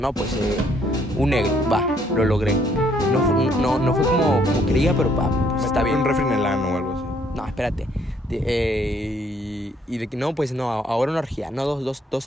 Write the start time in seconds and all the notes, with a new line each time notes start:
0.16 snare
0.24 snare
0.32 snare
0.41 snare
0.50 snare
0.58 mid tom
0.66 C2, brush sweep, kick
0.82 G3 A3 D4 E4
0.93 snare, hi-hat pedal
1.00 D2
1.08 B1, snare
1.18 C#2, brush sweep, kick
1.31 F#4
1.39 E4
1.44 G3 A#3 D#4 F#4, snare, hi-hat pedal
1.61 E4, snare
1.70 D2 F4, brush sweep, kick
1.88 D4
1.96 snare, hi-hat pedal
2.09 F3 A3 B3 E4
2.21 G1, brush sweep, kick
2.45 F3 A3 B3 D4, snare, hi-hat pedal
2.62 muted upright bass stroke, snare
2.73 C2 A4, brush sweep, kick
2.91 G#4
2.99 G2 G4, snare, hi-hat pedal
3.13 G3 A3 D4 E4 F4, snare
3.24 G1 E4, brush sweep, kick
3.44 D4
3.50 B3, snare, hi-hat pedal
3.65 D4, muted upright bass stroke, snare
3.76 C2 E4, brush sweep, kick
3.93 G4
4.02 B4, snare, hi-hat pedal
4.12 snare
4.16 G3 A3 D4 E4 G#4, muted upright bass stroke
4.20 snare
4.26 G1 A4
4.44 D4, snare
4.53 G3 A3 D4 E4, snare, hi-hat pedal
4.67 C3, kick, crash
4.73 G3
4.79 C2 A3, kick, crash
4.83 C4 D4
4.92 E4
5.31 cross-stick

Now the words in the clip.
No, pues, eh, un negro. Va, lo logré. No, no, no fue como, como creía, pero pa, pues está bien. un refri en el ano o algo así. No, espérate. De- eh, y de que no, pues no, ahora una orgía, no dos, dos, dos